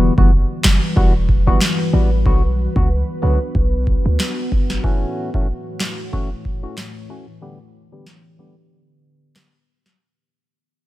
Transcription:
Already playing: E3 G3 B3 F#4 B4
0.18 F#1 E3 G3 B3 F#4, kick
0.64 F#1, snare, clap
0.96 E1 E3 G3 B3 F#4, kick
1.29 kick
1.47 G1 E3 G3 B3 F#4
1.61 snare, clap
1.93 A1 E3 G3 B3 F#4
2.26 B1 D3 F#3 B3 D4 F#4, kick
2.76 C#2 D3 F#3 B3 F#4, kick
3.22 C#2 D3 F#3 B3 F#4
3.55 B1, kick
3.87 kick
4.06 D2
4.20 snare, clap
4.52 G1, kick
4.70 snare
4.84 A2 E3 A3 C#4 F#4 C#5, kick
5.34 A2 E3 A3 C#4 F#4, kick
5.80 snare, clap
6.12 A2 E3 A3 C#4 F#4, kick
6.45 kick
6.63 A2 E3 A3 C#4 F#4
6.78 snare, clap
7.09 A2 E3 A3 C#4 F#4
7.42 D3 G3 B3 G4 D5
7.92 D3 G3 B3 G4
8.06 snare
8.38 D3 G3 B3 G4
9.36 cross-stick, snare, clap
9.86 snare

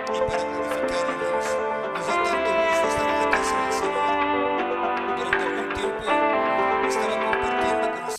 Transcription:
Already playing: D3 G4 C5
0.08 A3 D4 A4
0.21 C5
0.33 D4 F5, mid tom
0.41 F4
0.58 A3 A4
0.71 C5, mid tom
0.83 C4 A4
0.95 C5
1.08 C4 D6, mid tom
1.21 A4
1.33 A3 A5
1.45 mid tom
1.58 A3 C5
1.71 A4
1.83 G3 A3 E5, shaker
1.95 mid tom
2.07 G3 F4 G4, shaker
2.14 E4
2.21 A4
2.33 C4 E4 G4, mid tom
2.45 A4
2.58 G3 E5, shaker
2.71 G4, mid tom, shaker
2.83 A3 D4 G4, shaker
2.96 A4
3.08 E4 G4, mid tom, shaker
3.21 A4, shaker
3.33 G3 C4 E5, finger snap, shaker
3.47 mid tom
3.57 G3 G4, shaker
3.70 A4
3.83 G3 D4 G4, mid tom, shaker
3.95 B4
4.08 G3 F5, shaker
4.21 mid tom
4.33 B3 G4
4.46 D4 B4
4.58 B3 F4 G4, mid tom, shaker
4.71 F4 B4, shaker
4.83 G3 F5, shaker
4.96 mid tom
5.08 G3 G4, shaker
5.21 B4, shaker
5.33 D4 G4, finger snap, mid tom, shaker
5.46 B4
5.57 G3 F5, shaker
5.70 mid tom
5.83 A3 G4, shaker
5.96 A4
6.08 D4 E4 G4, mid tom, shaker
6.21 A4
6.33 G3 C4 E5
6.45 mid tom
6.53 E4
6.58 G3 G4, shaker
6.71 A4, shaker
6.83 A3 C4 G4, mid tom, shaker
6.96 A4
7.08 G3 E5, shaker
7.21 mid tom, shaker
7.33 A3 B3 G4, finger snap, shaker
7.45 A4
7.58 E4 G4, mid tom, shaker
7.70 A4
7.83 F5
8.08 A4

